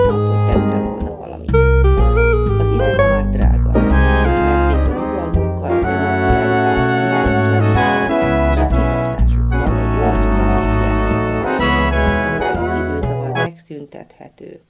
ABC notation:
X:1
M:4/4
L:1/8
Q:"Swing" 1/4=125
K:Ebmix
V:1 name="Trumpet section"
z8 | z6 z [DGBe] | [EGca] [EAcf]2 [CGAe] [CGAe]2 z [DGBf] | [_F=Ad_g]6- [FAdg] [^C^FA^d] |
[^F=B^c^g] [^C^GB=e]2 [=B,=EG_e] [CGB=e]2 z [CGB^f] | [D_G=Ae]6- [DGAe] [EAc_g] | [Ad_f_c'] [_F_cda]2 [EAc_g] [Fcdg]2 z [Fcda] |]
V:2 name="Alto saxophone"
A3 z3 B G | (3A B A G c d z3 | z8 | z8 |
z8 | z8 | z8 |]
V:3 name="Grand piano"
z2 [A,CEGB] z4 z | z6 z [A,CEGB] | z8 | z8 |
z8 | z8 | z8 |]
V:4 name="Trombone section"
[E,A,CA]4- [E,A,CA] z3 | [F,B,DA] z2 [E,B,DG] z4 | z6 [E,A,CG]2 | [_F,=A,D_G]3 [E,A,D_A] z [^D,=A,^C^G] z2 |
[=E,^G,^C^F] z2 [E,G,CF] z4 | z [E,=A,D_G] z [_G,A,CG] z3 [_F,_CD_A]- | [_F,_CDA]2 z [F,CDA] z2 [F,CDA]2 |]
V:5 name="Trombone section"
z8 | z6 z [G,B,E] | [C,E,A,] [A,CF]2 [G,CE] [A,CE]2 z F | [=A,D_G]6- [A,DG] [^F,A,^D] |
[=B,,^C,^G,] [=B,^C=E]2 _E [B,C=E]2 z [B,C^F] | [_G,=A,E]6- [G,A,E] [CE_G] | [_F,A,_C] [_C,F,A,]2 _G [A,CG]2 z [C,F,A,] |]
V:6 name="Upright bass" clef=bass
A,,2 G,, z E,,2 C,,2 | B,,,2 A,,,2 G,,,2 B,,,2 | C,,2 D,,2 E,,2 F,,2 | _G,,2 =A,,2 =B,,2 ^G,,2 |
=E,, z ^C,,2 =B,,,2 _B,,,2 | =A,,,2 G,,,2 _A,,,2 =A,,, z | D,,2 E,, z _F,,2 _C,2 |]